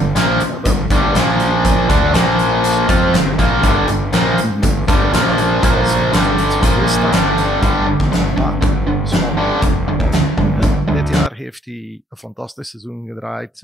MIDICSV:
0, 0, Header, 1, 6, 480
1, 0, Start_track
1, 0, Key_signature, -2, "minor"
1, 0, Tempo, 498753
1, 1592, Time_signature, 4, 2, 24, 8
1, 10840, End_track
2, 0, Start_track
2, 0, Title_t, "Overdriven electric guitar"
2, 0, Program_c, 0, 29
2, 0, Note_on_c, 0, 43, 57
2, 0, Note_on_c, 0, 50, 69
2, 112, Note_off_c, 0, 43, 0
2, 112, Note_off_c, 0, 50, 0
2, 147, Note_on_c, 0, 46, 77
2, 148, Note_on_c, 0, 53, 84
2, 154, Note_on_c, 0, 58, 87
2, 383, Note_off_c, 0, 46, 0
2, 384, Note_off_c, 0, 53, 0
2, 387, Note_off_c, 0, 58, 0
2, 637, Note_on_c, 0, 43, 57
2, 641, Note_on_c, 0, 50, 68
2, 827, Note_off_c, 0, 43, 0
2, 829, Note_off_c, 0, 50, 0
2, 876, Note_on_c, 0, 43, 91
2, 882, Note_on_c, 0, 50, 83
2, 885, Note_on_c, 0, 55, 99
2, 1107, Note_off_c, 0, 43, 0
2, 1107, Note_off_c, 0, 50, 0
2, 1111, Note_on_c, 0, 46, 77
2, 1112, Note_off_c, 0, 55, 0
2, 1118, Note_on_c, 0, 53, 86
2, 1119, Note_on_c, 0, 58, 86
2, 1815, Note_off_c, 0, 46, 0
2, 1818, Note_on_c, 0, 50, 80
2, 1820, Note_off_c, 0, 58, 0
2, 1822, Note_off_c, 0, 53, 0
2, 1823, Note_on_c, 0, 62, 97
2, 1825, Note_on_c, 0, 57, 85
2, 2049, Note_off_c, 0, 50, 0
2, 2053, Note_on_c, 0, 46, 78
2, 2055, Note_off_c, 0, 57, 0
2, 2059, Note_on_c, 0, 53, 83
2, 2060, Note_off_c, 0, 62, 0
2, 2065, Note_on_c, 0, 58, 85
2, 2763, Note_off_c, 0, 53, 0
2, 2771, Note_off_c, 0, 46, 0
2, 2775, Note_on_c, 0, 53, 89
2, 2778, Note_off_c, 0, 58, 0
2, 2778, Note_on_c, 0, 60, 93
2, 2781, Note_on_c, 0, 65, 103
2, 3014, Note_off_c, 0, 53, 0
2, 3016, Note_off_c, 0, 60, 0
2, 3017, Note_off_c, 0, 65, 0
2, 3018, Note_on_c, 0, 43, 52
2, 3020, Note_on_c, 0, 50, 58
2, 3215, Note_off_c, 0, 43, 0
2, 3215, Note_off_c, 0, 50, 0
2, 3256, Note_on_c, 0, 46, 86
2, 3259, Note_on_c, 0, 53, 86
2, 3263, Note_on_c, 0, 58, 97
2, 3494, Note_off_c, 0, 46, 0
2, 3495, Note_off_c, 0, 53, 0
2, 3497, Note_off_c, 0, 58, 0
2, 3497, Note_on_c, 0, 43, 93
2, 3500, Note_on_c, 0, 50, 94
2, 3503, Note_on_c, 0, 55, 100
2, 3720, Note_off_c, 0, 43, 0
2, 3726, Note_off_c, 0, 50, 0
2, 3732, Note_on_c, 0, 43, 56
2, 3737, Note_off_c, 0, 55, 0
2, 3738, Note_on_c, 0, 50, 60
2, 3930, Note_off_c, 0, 43, 0
2, 3933, Note_off_c, 0, 50, 0
2, 3970, Note_on_c, 0, 46, 80
2, 3977, Note_on_c, 0, 53, 89
2, 3979, Note_on_c, 0, 58, 88
2, 4210, Note_off_c, 0, 46, 0
2, 4213, Note_off_c, 0, 53, 0
2, 4214, Note_off_c, 0, 58, 0
2, 4450, Note_on_c, 0, 43, 61
2, 4453, Note_on_c, 0, 50, 59
2, 4648, Note_off_c, 0, 43, 0
2, 4650, Note_off_c, 0, 50, 0
2, 4691, Note_on_c, 0, 43, 93
2, 4695, Note_on_c, 0, 50, 86
2, 4698, Note_on_c, 0, 55, 99
2, 4929, Note_off_c, 0, 43, 0
2, 4931, Note_off_c, 0, 50, 0
2, 4933, Note_off_c, 0, 55, 0
2, 4937, Note_on_c, 0, 46, 85
2, 4939, Note_on_c, 0, 53, 88
2, 4943, Note_on_c, 0, 58, 88
2, 5402, Note_off_c, 0, 46, 0
2, 5407, Note_off_c, 0, 53, 0
2, 5414, Note_off_c, 0, 58, 0
2, 5414, Note_on_c, 0, 46, 90
2, 5419, Note_on_c, 0, 53, 92
2, 5428, Note_on_c, 0, 58, 98
2, 5889, Note_off_c, 0, 46, 0
2, 5891, Note_on_c, 0, 43, 82
2, 5892, Note_off_c, 0, 53, 0
2, 5894, Note_on_c, 0, 50, 82
2, 5896, Note_off_c, 0, 58, 0
2, 5901, Note_on_c, 0, 55, 83
2, 6366, Note_off_c, 0, 50, 0
2, 6367, Note_off_c, 0, 55, 0
2, 6368, Note_off_c, 0, 43, 0
2, 6370, Note_on_c, 0, 46, 79
2, 6371, Note_on_c, 0, 53, 85
2, 6378, Note_on_c, 0, 58, 89
2, 6847, Note_off_c, 0, 46, 0
2, 6847, Note_off_c, 0, 53, 0
2, 6851, Note_off_c, 0, 58, 0
2, 6853, Note_on_c, 0, 43, 79
2, 6858, Note_on_c, 0, 50, 81
2, 6861, Note_on_c, 0, 55, 91
2, 7320, Note_off_c, 0, 43, 0
2, 7323, Note_off_c, 0, 50, 0
2, 7326, Note_off_c, 0, 55, 0
2, 7332, Note_on_c, 0, 43, 85
2, 7335, Note_on_c, 0, 50, 87
2, 7338, Note_on_c, 0, 55, 93
2, 7561, Note_off_c, 0, 43, 0
2, 7563, Note_off_c, 0, 50, 0
2, 7564, Note_off_c, 0, 55, 0
2, 7574, Note_on_c, 0, 43, 54
2, 7578, Note_on_c, 0, 50, 72
2, 7793, Note_off_c, 0, 43, 0
2, 7794, Note_off_c, 0, 50, 0
2, 7814, Note_on_c, 0, 43, 57
2, 7816, Note_on_c, 0, 50, 72
2, 8033, Note_off_c, 0, 43, 0
2, 8034, Note_off_c, 0, 50, 0
2, 8049, Note_on_c, 0, 43, 67
2, 8053, Note_on_c, 0, 50, 70
2, 8271, Note_off_c, 0, 43, 0
2, 8273, Note_off_c, 0, 50, 0
2, 8288, Note_on_c, 0, 43, 59
2, 8295, Note_on_c, 0, 50, 64
2, 8511, Note_off_c, 0, 43, 0
2, 8514, Note_off_c, 0, 50, 0
2, 8536, Note_on_c, 0, 43, 57
2, 8539, Note_on_c, 0, 50, 64
2, 8755, Note_off_c, 0, 43, 0
2, 8757, Note_off_c, 0, 50, 0
2, 8781, Note_on_c, 0, 43, 67
2, 8783, Note_on_c, 0, 50, 68
2, 8998, Note_off_c, 0, 43, 0
2, 8999, Note_off_c, 0, 50, 0
2, 9017, Note_on_c, 0, 43, 77
2, 9018, Note_on_c, 0, 50, 85
2, 9025, Note_on_c, 0, 55, 99
2, 9246, Note_off_c, 0, 43, 0
2, 9247, Note_off_c, 0, 50, 0
2, 9250, Note_off_c, 0, 55, 0
2, 9260, Note_on_c, 0, 43, 65
2, 9263, Note_on_c, 0, 50, 72
2, 9479, Note_off_c, 0, 43, 0
2, 9480, Note_off_c, 0, 50, 0
2, 9506, Note_on_c, 0, 43, 58
2, 9508, Note_on_c, 0, 50, 62
2, 9722, Note_off_c, 0, 43, 0
2, 9723, Note_off_c, 0, 50, 0
2, 9754, Note_on_c, 0, 43, 58
2, 9759, Note_on_c, 0, 50, 69
2, 9967, Note_off_c, 0, 43, 0
2, 9969, Note_off_c, 0, 50, 0
2, 9985, Note_on_c, 0, 43, 67
2, 9986, Note_on_c, 0, 50, 73
2, 10203, Note_off_c, 0, 43, 0
2, 10204, Note_off_c, 0, 50, 0
2, 10224, Note_on_c, 0, 43, 68
2, 10228, Note_on_c, 0, 50, 72
2, 10443, Note_off_c, 0, 43, 0
2, 10445, Note_off_c, 0, 50, 0
2, 10467, Note_on_c, 0, 43, 62
2, 10472, Note_on_c, 0, 50, 68
2, 10686, Note_off_c, 0, 43, 0
2, 10688, Note_off_c, 0, 50, 0
2, 10712, Note_on_c, 0, 43, 60
2, 10724, Note_on_c, 0, 50, 67
2, 10840, Note_off_c, 0, 43, 0
2, 10840, Note_off_c, 0, 50, 0
2, 10840, End_track
3, 0, Start_track
3, 0, Title_t, "Fingered electric bass"
3, 0, Program_c, 1, 33
3, 0, Note_on_c, 1, 31, 74
3, 138, Note_off_c, 1, 31, 0
3, 152, Note_on_c, 1, 34, 79
3, 376, Note_off_c, 1, 34, 0
3, 629, Note_on_c, 1, 31, 80
3, 854, Note_off_c, 1, 31, 0
3, 867, Note_on_c, 1, 31, 77
3, 1093, Note_off_c, 1, 31, 0
3, 1109, Note_on_c, 1, 34, 81
3, 1791, Note_off_c, 1, 34, 0
3, 1826, Note_on_c, 1, 38, 89
3, 2051, Note_off_c, 1, 38, 0
3, 2060, Note_on_c, 1, 34, 82
3, 2745, Note_off_c, 1, 34, 0
3, 2778, Note_on_c, 1, 41, 83
3, 3006, Note_off_c, 1, 41, 0
3, 3020, Note_on_c, 1, 31, 74
3, 3246, Note_off_c, 1, 31, 0
3, 3259, Note_on_c, 1, 34, 80
3, 3486, Note_off_c, 1, 34, 0
3, 3495, Note_on_c, 1, 31, 91
3, 3723, Note_off_c, 1, 31, 0
3, 3742, Note_on_c, 1, 31, 75
3, 3966, Note_off_c, 1, 31, 0
3, 3980, Note_on_c, 1, 34, 80
3, 4205, Note_off_c, 1, 34, 0
3, 4457, Note_on_c, 1, 31, 76
3, 4683, Note_off_c, 1, 31, 0
3, 4702, Note_on_c, 1, 31, 83
3, 4925, Note_off_c, 1, 31, 0
3, 4938, Note_on_c, 1, 34, 92
3, 5385, Note_off_c, 1, 34, 0
3, 5418, Note_on_c, 1, 34, 96
3, 5865, Note_off_c, 1, 34, 0
3, 5897, Note_on_c, 1, 31, 88
3, 6344, Note_off_c, 1, 31, 0
3, 6377, Note_on_c, 1, 34, 92
3, 6824, Note_off_c, 1, 34, 0
3, 6852, Note_on_c, 1, 31, 93
3, 7301, Note_off_c, 1, 31, 0
3, 7336, Note_on_c, 1, 31, 97
3, 7652, Note_off_c, 1, 31, 0
3, 7697, Note_on_c, 1, 31, 90
3, 8013, Note_off_c, 1, 31, 0
3, 8060, Note_on_c, 1, 31, 79
3, 8270, Note_off_c, 1, 31, 0
3, 8297, Note_on_c, 1, 31, 93
3, 9140, Note_off_c, 1, 31, 0
3, 9261, Note_on_c, 1, 29, 93
3, 9578, Note_off_c, 1, 29, 0
3, 9623, Note_on_c, 1, 38, 75
3, 9835, Note_off_c, 1, 38, 0
3, 9985, Note_on_c, 1, 31, 81
3, 10197, Note_off_c, 1, 31, 0
3, 10227, Note_on_c, 1, 31, 85
3, 10333, Note_off_c, 1, 31, 0
3, 10474, Note_on_c, 1, 38, 76
3, 10789, Note_off_c, 1, 38, 0
3, 10840, End_track
4, 0, Start_track
4, 0, Title_t, "Muted fingered electric bass strokes"
4, 392, Note_on_c, 9, 29, 41
4, 488, Note_off_c, 9, 29, 0
4, 4223, Note_on_c, 9, 29, 42
4, 4319, Note_off_c, 9, 29, 0
4, 10840, End_track
5, 0, Start_track
5, 0, Title_t, "Muted overdriven electric guitar strokes"
5, 386, Note_on_c, 9, 29, 57
5, 483, Note_off_c, 9, 29, 0
5, 4214, Note_on_c, 9, 29, 58
5, 4310, Note_off_c, 9, 29, 0
5, 10840, End_track
6, 0, Start_track
6, 0, Title_t, "Drums"
6, 151, Note_on_c, 9, 42, 76
6, 162, Note_on_c, 9, 38, 99
6, 247, Note_off_c, 9, 42, 0
6, 258, Note_off_c, 9, 38, 0
6, 387, Note_on_c, 9, 42, 59
6, 484, Note_off_c, 9, 42, 0
6, 629, Note_on_c, 9, 42, 94
6, 631, Note_on_c, 9, 36, 88
6, 725, Note_off_c, 9, 42, 0
6, 728, Note_off_c, 9, 36, 0
6, 870, Note_on_c, 9, 36, 95
6, 870, Note_on_c, 9, 42, 59
6, 967, Note_off_c, 9, 36, 0
6, 967, Note_off_c, 9, 42, 0
6, 1108, Note_on_c, 9, 42, 82
6, 1119, Note_on_c, 9, 38, 106
6, 1205, Note_off_c, 9, 42, 0
6, 1215, Note_off_c, 9, 38, 0
6, 1234, Note_on_c, 9, 38, 29
6, 1330, Note_off_c, 9, 38, 0
6, 1345, Note_on_c, 9, 42, 61
6, 1441, Note_off_c, 9, 42, 0
6, 1586, Note_on_c, 9, 42, 83
6, 1587, Note_on_c, 9, 36, 92
6, 1682, Note_off_c, 9, 42, 0
6, 1683, Note_off_c, 9, 36, 0
6, 1825, Note_on_c, 9, 42, 66
6, 1826, Note_on_c, 9, 36, 102
6, 1921, Note_off_c, 9, 42, 0
6, 1922, Note_off_c, 9, 36, 0
6, 2063, Note_on_c, 9, 42, 88
6, 2073, Note_on_c, 9, 38, 98
6, 2159, Note_off_c, 9, 42, 0
6, 2170, Note_off_c, 9, 38, 0
6, 2304, Note_on_c, 9, 42, 61
6, 2400, Note_off_c, 9, 42, 0
6, 2541, Note_on_c, 9, 42, 97
6, 2638, Note_off_c, 9, 42, 0
6, 2780, Note_on_c, 9, 42, 61
6, 2782, Note_on_c, 9, 36, 96
6, 2876, Note_off_c, 9, 42, 0
6, 2878, Note_off_c, 9, 36, 0
6, 3023, Note_on_c, 9, 42, 79
6, 3033, Note_on_c, 9, 38, 95
6, 3119, Note_off_c, 9, 42, 0
6, 3130, Note_off_c, 9, 38, 0
6, 3261, Note_on_c, 9, 36, 86
6, 3262, Note_on_c, 9, 42, 56
6, 3358, Note_off_c, 9, 36, 0
6, 3358, Note_off_c, 9, 42, 0
6, 3497, Note_on_c, 9, 42, 79
6, 3500, Note_on_c, 9, 36, 101
6, 3593, Note_off_c, 9, 42, 0
6, 3596, Note_off_c, 9, 36, 0
6, 3733, Note_on_c, 9, 42, 62
6, 3829, Note_off_c, 9, 42, 0
6, 3972, Note_on_c, 9, 42, 76
6, 3983, Note_on_c, 9, 38, 99
6, 4068, Note_off_c, 9, 42, 0
6, 4079, Note_off_c, 9, 38, 0
6, 4216, Note_on_c, 9, 42, 60
6, 4313, Note_off_c, 9, 42, 0
6, 4454, Note_on_c, 9, 42, 81
6, 4459, Note_on_c, 9, 36, 91
6, 4550, Note_off_c, 9, 42, 0
6, 4555, Note_off_c, 9, 36, 0
6, 4699, Note_on_c, 9, 42, 62
6, 4700, Note_on_c, 9, 36, 102
6, 4796, Note_off_c, 9, 42, 0
6, 4797, Note_off_c, 9, 36, 0
6, 4943, Note_on_c, 9, 42, 86
6, 4953, Note_on_c, 9, 38, 97
6, 5039, Note_off_c, 9, 42, 0
6, 5049, Note_off_c, 9, 38, 0
6, 5075, Note_on_c, 9, 38, 31
6, 5171, Note_off_c, 9, 38, 0
6, 5180, Note_on_c, 9, 42, 60
6, 5276, Note_off_c, 9, 42, 0
6, 5419, Note_on_c, 9, 42, 90
6, 5420, Note_on_c, 9, 36, 104
6, 5515, Note_off_c, 9, 42, 0
6, 5516, Note_off_c, 9, 36, 0
6, 5662, Note_on_c, 9, 42, 66
6, 5758, Note_off_c, 9, 42, 0
6, 5903, Note_on_c, 9, 42, 79
6, 5914, Note_on_c, 9, 38, 96
6, 5999, Note_off_c, 9, 42, 0
6, 6010, Note_off_c, 9, 38, 0
6, 6143, Note_on_c, 9, 42, 60
6, 6240, Note_off_c, 9, 42, 0
6, 6379, Note_on_c, 9, 36, 103
6, 6380, Note_on_c, 9, 42, 93
6, 6475, Note_off_c, 9, 36, 0
6, 6477, Note_off_c, 9, 42, 0
6, 6618, Note_on_c, 9, 42, 61
6, 6714, Note_off_c, 9, 42, 0
6, 6858, Note_on_c, 9, 42, 84
6, 6869, Note_on_c, 9, 38, 104
6, 6954, Note_off_c, 9, 42, 0
6, 6965, Note_off_c, 9, 38, 0
6, 7102, Note_on_c, 9, 42, 59
6, 7198, Note_off_c, 9, 42, 0
6, 7339, Note_on_c, 9, 36, 101
6, 7339, Note_on_c, 9, 42, 55
6, 7435, Note_off_c, 9, 36, 0
6, 7435, Note_off_c, 9, 42, 0
6, 7699, Note_on_c, 9, 36, 80
6, 7709, Note_on_c, 9, 38, 29
6, 7795, Note_off_c, 9, 36, 0
6, 7806, Note_off_c, 9, 38, 0
6, 7824, Note_on_c, 9, 42, 51
6, 7835, Note_on_c, 9, 38, 98
6, 7920, Note_off_c, 9, 42, 0
6, 7931, Note_off_c, 9, 38, 0
6, 8061, Note_on_c, 9, 36, 68
6, 8157, Note_off_c, 9, 36, 0
6, 8300, Note_on_c, 9, 36, 107
6, 8300, Note_on_c, 9, 42, 54
6, 8396, Note_off_c, 9, 36, 0
6, 8396, Note_off_c, 9, 42, 0
6, 8781, Note_on_c, 9, 42, 57
6, 8791, Note_on_c, 9, 38, 100
6, 8877, Note_off_c, 9, 42, 0
6, 8888, Note_off_c, 9, 38, 0
6, 9262, Note_on_c, 9, 36, 92
6, 9262, Note_on_c, 9, 42, 60
6, 9358, Note_off_c, 9, 42, 0
6, 9359, Note_off_c, 9, 36, 0
6, 9625, Note_on_c, 9, 36, 74
6, 9721, Note_off_c, 9, 36, 0
6, 9742, Note_on_c, 9, 42, 55
6, 9753, Note_on_c, 9, 38, 88
6, 9839, Note_off_c, 9, 42, 0
6, 9849, Note_off_c, 9, 38, 0
6, 9986, Note_on_c, 9, 36, 64
6, 10082, Note_off_c, 9, 36, 0
6, 10225, Note_on_c, 9, 42, 59
6, 10228, Note_on_c, 9, 36, 102
6, 10321, Note_off_c, 9, 42, 0
6, 10325, Note_off_c, 9, 36, 0
6, 10709, Note_on_c, 9, 42, 55
6, 10720, Note_on_c, 9, 38, 100
6, 10805, Note_off_c, 9, 42, 0
6, 10816, Note_off_c, 9, 38, 0
6, 10840, End_track
0, 0, End_of_file